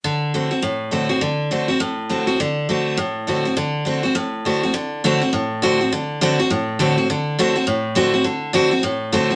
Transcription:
steel-string acoustic guitar
0.04 D3
0.34 D3 A3 C4 F#4
0.51 C4 F#4
0.62 A2
0.91 D3 A3 C4 F#4
1.09 C4 F#4
1.21 D3
1.51 D3 A3 C4 F#4
1.68 C4 F#4
1.80 A2
2.09 D3 A3 C4 F#4
2.27 C4 F#4
2.40 D3
2.69 D3 A3 C4 F#4
2.97 A2
3.27 D3 A3 C4 F#4
3.45 C4 F#4
3.57 D3
3.85 D3 A3 C4 F#4
4.03 C4 F#4
4.15 A2
4.45 D3 A3 C4 F#4
4.63 C4 F#4
4.74 D3
5.04 D3 A3 C4 F#4
5.21 C4 F#4
5.33 A2
5.62 D3 A3 C4 F#4
5.81 C4 F#4
5.92 D3
6.21 D3 A3 C4 F#4
6.39 C4 F#4
6.50 A2
6.79 D3 A3 C4 F#4
6.98 C4 F#4
7.10 D3
7.39 D3 A3 C4 F#4
7.56 C4 F#4
7.67 A2
7.95 D3 A3 C4 F#4
8.14 C4 F#4
8.24 D3
8.53 D3 A3 C4 F#4
8.71 C4 F#4
8.83 A2
9.12 D3 A3 C4 F#4
9.31 C4 F#4

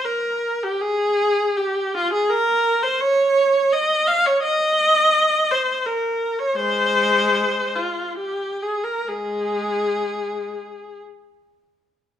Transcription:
viola
0.05 A#4
0.64 G4
0.81 G#4
1.57 G4
1.95 F4
2.13 G#4
2.30 A#4
2.83 C5
3.01 C#5
3.73 D#5
4.07 F5
4.26 C#5
4.42 D#5
5.51 C5
5.86 A#4
6.39 C#5
6.56 G#3 C5
7.76 F4
8.18 G4
8.62 G#4
8.84 A#4
9.08 G#3 G#4

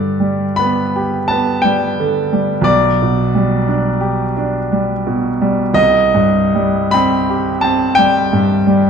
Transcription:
grand piano
Already playing: G2 D3 D5
0.20 G3
0.56 B3 B5
0.96 G4
1.28 B3 A5
1.62 G3 G5
1.99 D3
2.33 G3
2.61 B1 D5
3.02 B2
3.35 G3
3.68 D4
4.01 G4
4.37 D4
4.72 G3
5.07 B2
5.42 G3
5.74 C2 D#5
6.15 G2
6.55 G3
6.91 C4 B5
7.30 G4
7.61 C4 A5
7.95 G3 G5
8.33 G2
8.67 G3

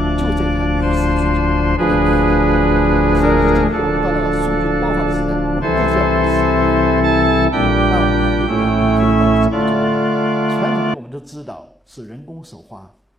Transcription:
pipe organ
Already playing: D1 D2 F3 D4 D5
0.82 C5
1.78 D1 D2 F3 D4 G#4 B4
3.22 A#4
3.72 D1 D2 F3 D4 A4
5.62 C2 C3 E3 E4 A4 C5
7.04 A5
7.52 A#1 A#2 G3 D4 G4 G5
8.48 A1 A2 A3 C#4 E4
8.99 E5
9.51 D3 A3 D4 F4 D5

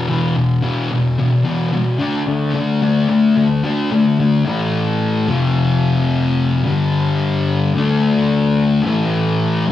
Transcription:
distorted electric guitar
0.08 E2 B2 E3
0.36 E2 B2
0.62 E2 B2 E3
0.90 E2 B2
1.18 E2 B2
1.44 E2 B2 E3
1.72 E2 B2
1.99 D3 A3 D4
2.27 D3 A3 D4
2.54 D3 A3
2.82 D3 A3 D4
3.08 D3 A3
3.36 D3 A3
3.64 D3 A3 D4
3.91 D3 A3
4.19 D3 A3
4.46 A2 E3 A3
5.27 F2 C3 F3
6.64 G2 D3 G3
7.74 D3 A3 D4
8.84 A2 E3 A3
9.67 F2

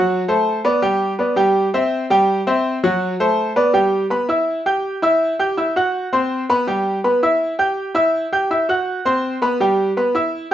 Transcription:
grand piano
Already playing: F#3 F#4 F#5
0.28 A3 A4 C5
0.65 B3 B4 D5
0.82 G3 G4 G5
1.19 B3 B4 D5
1.36 G3 G4 G5
1.74 C4 C5 E5
2.10 G3 G4 G5
2.47 C4 C5 E5
2.84 F#3 F#4 F#5
3.20 A3 A4 C5
3.56 B3 B4 D5
3.74 G3 G4 G5
4.10 B3 B4 B5
4.29 E4 E5 E6
4.66 G4 G5 G6
5.02 E4 E5 E6
5.39 G4 G5 G6
5.57 E4 E5 E6
5.76 F#4 F#5 F#6
6.13 C4 C5 C6
6.50 B3 B4 B5
6.67 G3 G4 G5
7.04 B3 B4 B5
7.23 E4 E5 E6
7.59 G4 G5 G6
7.95 E4 E5 E6
8.32 G4 G5 G6
8.51 E4 E5 E6
8.69 F#4 F#5 F#6
9.05 C4 C5 C6
9.42 B3 B4 B5
9.60 G3 G4 G5
9.97 B3 B4 B5
10.15 E4 E5 E6

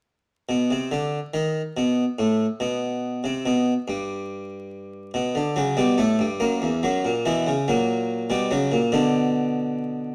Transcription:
harpsichord
0.49 B2
0.71 C3
0.91 D3
1.34 D#3
1.77 B2
2.19 A2
2.60 B2
3.24 C3
3.46 B2
3.88 G2
5.14 B2
5.35 D3
5.56 C#3 F#3
5.77 B2 G3
5.98 A2 A3
6.19 G2
6.40 F#2 A#3
6.62 E2
6.83 F#2 F#3
7.05 A#2
7.26 B2 E3
7.47 C#3
7.68 A#2 F#3
8.30 B2 G3
8.51 C#3 F#3
8.72 A#2
8.92 B2 D3

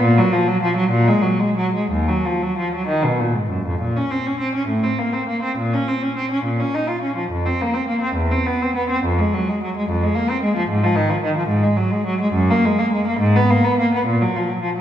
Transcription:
cello
0.01 A#2
0.18 F#3
0.33 F3
0.48 F#3
0.63 F3
0.77 F#3
0.90 A#2
1.08 G#3
1.22 F#3
1.40 G#3
1.57 F#3
1.74 G#3
1.91 D#2
2.08 F#3
2.25 F3
2.43 F#3
2.59 F3
2.76 F#3
2.88 D#3
3.04 B2
3.20 A#2
3.34 G#2
3.50 F#2
3.66 F2
3.81 A#2
3.96 C#4
4.10 C4
4.26 C#4
4.40 C4
4.55 C#4
4.68 A2
4.84 C4
4.99 A#3
5.13 C4
5.29 A#3
5.43 C4
5.58 A#2
5.74 C#4
5.88 C4
6.02 C#4
6.17 C4
6.32 C#4
6.45 A#2
6.60 C#4
6.74 D#4
6.89 F4
7.02 C#4
7.17 F3
7.31 F2
7.46 C4
7.61 A#3
7.74 C4
7.88 A#3
8.01 C4
8.16 E2
8.31 C4
8.46 B3
8.62 C4
8.76 B3
8.90 C4
9.04 F2
9.19 G#3
9.34 F#3
9.49 G#3
9.63 F#3
9.77 G#3
9.89 F2
10.03 G#3
10.15 A#3
10.29 C4
10.43 G#3
10.57 F3
10.69 G#2
10.83 F3
10.96 D#3
11.09 F3
11.24 D#3
11.37 F3
11.48 G#2
11.63 G#3
11.77 F#3
11.91 G#3
12.06 F#3
12.21 G#3
12.34 F#2
12.50 A#3
12.65 G#3
12.79 A#3
12.93 G#3
13.07 A#3
13.20 G#2
13.36 B3
13.51 A#3
13.64 B3
13.79 A#3
13.94 B3
14.06 A#2
14.21 F#3
14.36 F3
14.49 F#3
14.63 F3
14.78 F#3

